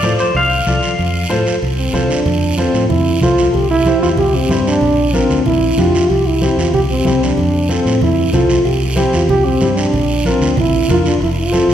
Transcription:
Already playing: D5
0.02 A2 F4 A4 C5, high conga, short guiro
0.19 C5, short guiro
0.34 C2 F5, high conga, long guiro
0.67 C2 F4 A4 D5, high conga, short guiro
0.83 short guiro
0.98 F2, high conga, long guiro
1.29 A2 F4 A4 C5, high conga, short guiro
1.46 short guiro
1.62 C2, high conga, long guiro
1.78 C4
1.93 C2 F4 A4 C5, high conga, low conga, short guiro
2.08 D4, short guiro
2.25 F2, high conga, low conga, long guiro
2.57 C4 F4 A4 C5, high conga, short guiro
2.74 A2, short guiro
2.89 F2 E4, high conga, low conga, long guiro
3.21 C2 F4 A4 C5, high conga, low conga, short guiro
3.38 short guiro
3.51 C2 G4 A4, high conga, low conga, long guiro
3.71 E4
3.85 E4 G4 C5, high conga, short guiro
4.02 E2 F4, short guiro
4.17 C2 G4, high conga, low conga, long guiro
4.35 C4
4.49 G2 E4 G4 C5, high conga, low conga, short guiro
4.67 D4, short guiro
4.81 A#1, high conga, low conga, long guiro
5.13 C4 D4 F4 A#4, high conga, short guiro
5.29 D2, short guiro
5.46 A#1 E4, high conga, low conga, long guiro
5.78 F2 D4 F4 G4, high conga, low conga, short guiro
5.95 short guiro
6.10 C2 G4, high conga, long guiro
6.27 E4
6.41 C4 E4 G4, high conga, short guiro
6.57 E2 F4, short guiro
6.74 C2 G4, high conga, low conga, long guiro
6.90 C4
7.05 C2 C4 E4 G4, high conga, low conga, short guiro
7.23 D4, short guiro
7.38 F2, high conga, low conga, long guiro
7.69 C4 F4 A4, high conga, short guiro
7.86 A2, short guiro
8.01 F2 E4, high conga, low conga, long guiro
8.33 C2 C4 F4 A4, high conga, low conga, short guiro
8.50 short guiro
8.64 C2 G4, high conga, long guiro
8.96 C4 E4 G4, high conga, short guiro
9.13 E2 F4, short guiro
9.29 C2 G4, high conga, low conga, long guiro
9.46 C4
9.61 G2 C4 E4 G4, high conga, short guiro
9.77 D4, short guiro
9.93 A#1, high conga, low conga, long guiro
10.25 C4 D4 F4 A#4, high conga, short guiro
10.40 D2, short guiro
10.56 A#1 E4, high conga, low conga, long guiro
10.88 F2 D4 F4 A#4, high conga, low conga, short guiro
11.06 D4, short guiro
11.20 F1 E4, high conga, long guiro
11.39 F4
11.52 C4 F4 A4, high conga, short guiro
11.68 A1, short guiro

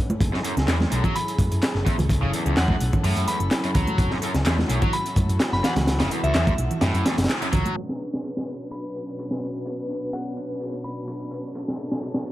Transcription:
Already playing: D3 B3 C#4
0.10 closed hi-hat, high conga
0.20 F#1 F#3 C#4 E4 G#4 A4, kick, closed hi-hat
0.33 F#2, snare
0.44 F#2, closed hi-hat
0.57 C#2, snare, closed hi-hat
0.68 E2, snare, clap, closed hi-hat
0.80 snare, high conga
0.92 B1 F#2, closed hi-hat
1.04 F#3, kick, closed hi-hat, low conga
1.15 B5, closed hi-hat
1.28 closed hi-hat
1.39 F#2, kick, closed hi-hat, high conga
1.52 F#2, closed hi-hat
1.62 snare, clap, closed hi-hat
1.75 F#1, snare
1.86 E2, kick, closed hi-hat
1.98 C#2, closed hi-hat, high conga, low conga
2.09 kick, closed hi-hat
2.22 F#1 C#3
2.33 E2, closed hi-hat
2.46 C#2 E2, closed hi-hat
2.57 E2 F#2 F#5, snare, clap, closed hi-hat
2.68 F#2, kick, high conga
2.80 B1, closed hi-hat
2.93 kick, closed hi-hat, low conga
3.04 F#2 A2, closed hi-hat, open hi-hat
3.17 F#2, closed hi-hat
3.28 E2 B5, closed hi-hat, high conga
3.40 F#1, closed hi-hat
3.51 snare, clap, closed hi-hat
3.64 F#2, closed hi-hat
3.75 C#2 F#3, kick, closed hi-hat, low conga
3.87 closed hi-hat, high conga
3.98 F#1 F#4, kick, closed hi-hat
4.11 F#2, snare
4.22 F#2, closed hi-hat
4.34 C#2, snare, closed hi-hat
4.45 E2, snare, clap, closed hi-hat
4.58 snare, high conga
4.69 B1 F#2, closed hi-hat
4.82 F#3, kick, closed hi-hat, low conga
4.93 B5, closed hi-hat
5.06 closed hi-hat
5.16 F#2, kick, closed hi-hat, high conga
5.29 F#2, closed hi-hat
5.40 snare, clap, closed hi-hat
5.53 F#1 B5, snare
5.64 E2 F#5, snare, closed hi-hat
5.76 C#2, snare, closed hi-hat, high conga, low conga
5.87 snare, closed hi-hat
6.00 F#1 C#3, snare, closed hi-hat
6.11 E2, closed hi-hat
6.23 C#2 E2 E5, closed hi-hat
6.34 E2 F#2 E5, snare, clap, closed hi-hat
6.47 F#2, kick, closed hi-hat, high conga
6.58 B1, closed hi-hat
6.71 closed hi-hat, low conga
6.81 F#2 A2, snare, closed hi-hat
6.94 F#2, closed hi-hat
7.06 E2, snare, closed hi-hat, high conga
7.18 F#1, snare, closed hi-hat
7.24 snare, closed hi-hat
7.29 snare, clap, closed hi-hat
7.42 F#2, closed hi-hat
7.53 C#2 F#3, kick, closed hi-hat, low conga
7.65 closed hi-hat, high conga
7.77 B2 F#3 C#4 D4 B4, closed hi-hat
7.89 snare
8.00 closed hi-hat
8.13 snare
8.24 closed hi-hat
8.37 snare
8.47 closed hi-hat
8.71 B5, closed hi-hat
8.84 closed hi-hat
8.95 closed hi-hat
9.08 closed hi-hat
9.19 closed hi-hat
9.31 snare
9.43 closed hi-hat
9.54 closed hi-hat
9.65 closed hi-hat
9.90 closed hi-hat
10.13 F#5, closed hi-hat
10.37 closed hi-hat
10.60 open hi-hat
10.73 closed hi-hat
10.84 B5, closed hi-hat
11.07 closed hi-hat
11.19 closed hi-hat
11.31 closed hi-hat
11.55 A4, closed hi-hat
11.68 snare
11.78 closed hi-hat
11.91 snare
12.02 closed hi-hat
12.14 snare
12.26 closed hi-hat

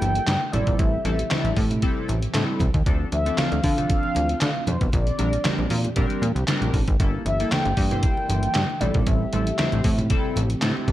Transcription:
Already playing: E3 G3 A#3 E4 A4 G5
0.01 G1, closed hi-hat, high conga
0.15 closed hi-hat
0.27 G2, snare, clap, closed hi-hat, muted conga
0.52 A1 C3 G3 A3 C4 E4 G4 A4 D5, closed hi-hat, high conga, low conga
0.67 A#1, kick, closed hi-hat
0.78 A1 E5, kick, closed hi-hat
1.05 A1 G3 C4 E4 A4, closed hi-hat, high conga
1.19 closed hi-hat
1.30 G3 C4 E4 A4, snare, clap, closed hi-hat, high conga
1.44 A1, closed hi-hat, high conga
1.56 A2, kick, open hi-hat, high conga
1.70 closed hi-hat, low conga
1.82 G3 C4 E4 A4, kick, closed hi-hat, muted conga
2.08 A1, closed hi-hat, high conga
2.22 closed hi-hat
2.34 A2 G3 C4 E4 A4, snare, clap, closed hi-hat
2.60 C2, kick, closed hi-hat, high conga, low conga
2.74 D#2, kick, closed hi-hat
2.86 D2 D3 F3 C4 D4 F4 A4, kick, closed hi-hat
3.12 D2 E5, closed hi-hat, high conga
3.26 F3 C4 D4 A4, closed hi-hat
3.38 F5, snare, clap, closed hi-hat, muted conga, high conga
3.52 D2, closed hi-hat, muted conga, high conga
3.63 D3, kick, open hi-hat, high conga
3.77 F3 C4 D4 A4, closed hi-hat, low conga
3.89 F5, kick, closed hi-hat, muted conga
4.03 muted conga
4.15 D2, closed hi-hat, high conga
4.29 closed hi-hat
4.41 D3, snare, clap, closed hi-hat, muted conga
4.56 muted conga
4.67 F2 C5, closed hi-hat, high conga, low conga
4.81 B1, kick, closed hi-hat
4.92 A#1 D3 G4 D5, kick, closed hi-hat, muted conga
5.07 closed hi-hat
5.18 A#1 G3 C4 D4 A#4, closed hi-hat, high conga
5.33 closed hi-hat
5.44 G3 C4 D4 A#4, snare, clap, closed hi-hat, muted conga, high conga
5.58 A#1, muted conga, high conga
5.70 A#2, open hi-hat, high conga
5.84 closed hi-hat, low conga
5.96 A#1 G3 C4 D4 A#4, kick, closed hi-hat, muted conga
6.10 closed hi-hat, muted conga
6.22 A#2, closed hi-hat, high conga
6.35 C2, closed hi-hat
6.48 G3 C4 D4 A#4, snare, clap, closed hi-hat, muted conga
6.62 A#1, closed hi-hat, muted conga
6.74 A1, kick, open hi-hat, high conga, low conga
6.88 G#1, kick, closed hi-hat
7.00 G1 E3 G3 A#3 E4 A4, kick, closed hi-hat
7.26 G1 E5, closed hi-hat, high conga
7.40 G3 A#3 E4 A4, closed hi-hat
7.51 G5, snare, clap, closed hi-hat, high conga
7.65 G1, closed hi-hat, high conga
7.77 G2, kick, open hi-hat, high conga
7.91 G3 A#3 E4 C5, closed hi-hat, low conga
8.02 G5, kick, closed hi-hat
8.17 muted conga
8.29 G1, closed hi-hat, high conga
8.43 closed hi-hat
8.54 G2, snare, clap, closed hi-hat
8.70 muted conga
8.80 A1 C3 G3 A3 C4 E4 G4 A4 D5, closed hi-hat, high conga, low conga
8.94 A#1, kick, closed hi-hat
9.07 A1 E5, kick, closed hi-hat, muted conga
9.33 A1 G3 C4 E4 A4, closed hi-hat, high conga
9.47 closed hi-hat
9.58 G3 C4 E4 C5, snare, clap, closed hi-hat, muted conga, high conga
9.72 A1, closed hi-hat, muted conga, high conga
9.84 A2, kick, open hi-hat, high conga
9.98 closed hi-hat, low conga
10.10 G3 C4 E4 A4, kick, closed hi-hat
10.36 A1, closed hi-hat, high conga
10.50 closed hi-hat
10.62 A2 G3 C4 E4 A4, snare, clap, closed hi-hat
10.77 muted conga
10.88 C2, kick, closed hi-hat, high conga, low conga

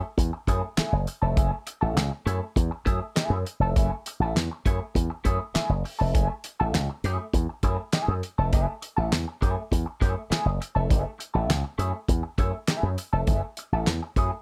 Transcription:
0.03 muted clean electric guitar stroke
0.17 E2, muted clean electric guitar stroke, kick, closed hi-hat
0.33 muted clean electric guitar stroke
0.47 F#2 A3 E4 G#4, kick, closed hi-hat
0.63 muted clean electric guitar stroke
0.77 A3 E4 G#4, muted slap bass stroke, snare, clap, closed hi-hat
0.92 F#1
1.07 muted clean electric guitar stroke, closed hi-hat
1.22 F1 A3 E4 A4
1.37 F#1 A3 E4 G#4, kick, closed hi-hat
1.52 muted clean electric guitar stroke
1.67 muted clean electric guitar stroke, closed hi-hat
1.81 A1 A3 E4 A4
1.97 C#2, snare, clap, closed hi-hat
2.11 muted clean electric guitar stroke
2.26 F#2 A3 E4 G#4, closed hi-hat
2.41 muted clean electric guitar stroke
2.56 E2, muted clean electric guitar stroke, kick, closed hi-hat
2.71 muted clean electric guitar stroke
2.85 F#2 A3 E4 G#4, kick, closed hi-hat
3.01 muted clean electric guitar stroke
3.16 A3 E4 G#4, snare, clap, closed hi-hat
3.30 F#2
3.46 muted clean electric guitar stroke, closed hi-hat
3.60 F1 A3 E4 A4
3.76 F#1 A3 E4 G#4, kick, closed hi-hat
3.92 muted clean electric guitar stroke
4.06 muted clean electric guitar stroke, closed hi-hat
4.20 A1 A3 E4 A4
4.35 E2, snare, clap, closed hi-hat
4.51 muted clean electric guitar stroke
4.66 F#2 A3 E4 G#4, kick, closed hi-hat
4.81 muted clean electric guitar stroke
4.95 E2, muted clean electric guitar stroke, kick, closed hi-hat
5.10 muted clean electric guitar stroke
5.24 F#2 A3 E4 G#4, kick, closed hi-hat
5.40 muted clean electric guitar stroke
5.54 A3 E4 G#4, muted slap bass stroke, snare, clap, closed hi-hat
5.69 F#1
5.85 muted clean electric guitar stroke, open hi-hat
5.99 F1 A3 E4 A4
6.14 F#1 A3 E4 G#4, kick, closed hi-hat
6.29 muted clean electric guitar stroke
6.44 muted clean electric guitar stroke, closed hi-hat
6.60 A1 A3 E4 A4
6.75 C#2, snare, clap, closed hi-hat
6.90 muted clean electric guitar stroke
7.04 F#2 A3 E4 G#4, closed hi-hat
7.19 muted clean electric guitar stroke
7.33 E2, muted clean electric guitar stroke, kick, closed hi-hat
7.49 muted clean electric guitar stroke
7.63 F#2 A3 E4 G#4, kick, closed hi-hat
7.78 muted clean electric guitar stroke
7.92 A3 E4 G#4, snare, clap, closed hi-hat
8.08 F#2
8.23 muted clean electric guitar stroke, closed hi-hat
8.38 F1 A3 E4 A4
8.53 F#1 A3 E4 G#4, kick, closed hi-hat
8.68 muted clean electric guitar stroke
8.82 muted clean electric guitar stroke, closed hi-hat
8.97 A1 A3 E4 A4
9.12 E2, snare, clap, closed hi-hat
9.28 muted clean electric guitar stroke
9.41 F#2 A3 E4 G#4, kick, closed hi-hat
9.57 muted clean electric guitar stroke
9.71 E2, muted clean electric guitar stroke, kick, closed hi-hat
9.86 muted clean electric guitar stroke
10.00 F#2 A3 E4 G#4, kick, closed hi-hat
10.16 muted clean electric guitar stroke
10.30 A3 E4 G#4, muted slap bass stroke, snare, clap, closed hi-hat
10.45 F#1
10.61 muted clean electric guitar stroke, closed hi-hat
10.75 F1 A3 E4 A4
10.90 F#1 A3 E4 G#4, kick, closed hi-hat
11.04 muted clean electric guitar stroke
11.19 muted clean electric guitar stroke, closed hi-hat
11.34 A1 A3 E4 A4
11.50 C#2, snare, clap, closed hi-hat
11.64 muted clean electric guitar stroke
11.78 F#2 A3 E4 G#4, closed hi-hat
11.93 muted clean electric guitar stroke
12.08 E2, muted clean electric guitar stroke, kick, closed hi-hat
12.23 muted clean electric guitar stroke
12.38 F#2 A3 E4 G#4, kick, closed hi-hat
12.53 muted clean electric guitar stroke
12.67 A3 E4 G#4, snare, clap, closed hi-hat
12.83 F#2
12.98 muted clean electric guitar stroke, closed hi-hat
13.13 F1 A3 E4 A4
13.27 F#1 A3 E4 G#4, kick, closed hi-hat
13.43 muted clean electric guitar stroke
13.57 muted clean electric guitar stroke, closed hi-hat
13.72 A1 A3 E4 A4
13.87 E2, snare, clap, closed hi-hat
14.03 muted clean electric guitar stroke
14.16 F#2 A3 E4 G#4, kick, closed hi-hat
14.32 muted clean electric guitar stroke

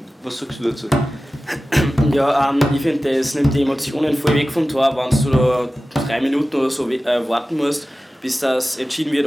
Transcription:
0.50 high conga
0.71 high conga
0.92 high conga
1.13 high conga
1.33 high conga
1.56 high conga
1.76 high conga
1.98 high conga
2.20 high conga
2.41 high conga
2.61 high conga
2.82 high conga
3.02 high conga
3.24 high conga
3.44 high conga
3.87 high conga
4.07 high conga
4.27 high conga
4.49 high conga
4.70 high conga
4.91 high conga
5.12 high conga
5.33 high conga
5.54 high conga
5.76 high conga
5.96 high conga
6.18 high conga
6.39 high conga
6.60 high conga
6.80 high conga

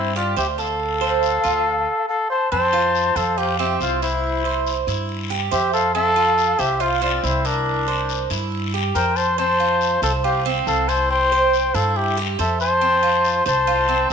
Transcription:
Already playing: G2 C4 E4 C5
0.16 F4 G4 D5
0.36 D2 G4 C5 E5, short guiro
0.58 A4 F5, short guiro
0.80 long guiro
1.01 C5
1.23 short guiro
1.44 D2 F4, short guiro
2.09 A4 F5
2.30 C5 A5
2.51 F2 C4 C5 A5, long guiro
2.73 F4
2.95 short guiro
3.16 F2 A4 C5 F5, short guiro
3.37 F4 G4 C5, long guiro
3.58 C4 G4 E5
3.80 C2 F4 C5, short guiro
4.01 E4 C5, short guiro
4.24 long guiro
4.45 C5
4.67 short guiro
4.87 G2 E4, short guiro
5.09 long guiro
5.30 G4
5.51 F2 G4 C5 E5, short guiro
5.73 A4 F5, short guiro
5.95 C4 A4 F5, long guiro
6.16 F4
6.38 short guiro
6.59 C2 G4 C5 E5, short guiro
6.80 F4 C5, long guiro
7.02 C4 F4 D5
7.23 C2 E4 C5, short guiro
7.45 D4 E4 A#4, short guiro
7.66 long guiro
7.88 C5
8.09 short guiro
8.30 G2 E4, short guiro
8.52 long guiro
8.74 G4
8.95 F2 A#4 C5 G5, short guiro
9.16 C5 A5, short guiro
9.38 C4 C5 A5, long guiro
9.60 F4
9.81 short guiro
10.02 C2 A4 C5 F5, short guiro
10.23 F4 G4 C5, long guiro
10.46 C4
10.67 C2 A4 F5, short guiro
10.88 E4 C5 A5, short guiro
11.09 C5 G5, long guiro
11.32 C5
11.53 short guiro
11.74 G2 E4 A4 F5, short guiro
11.96 G4 E5, long guiro
12.17 G4
12.39 F2 A4 C5 E5, short guiro
12.60 C5 A5, short guiro
12.81 C4, long guiro
13.03 F4
13.25 short guiro
13.46 C2 C5 A5, short guiro
13.67 F4, long guiro
13.89 C4

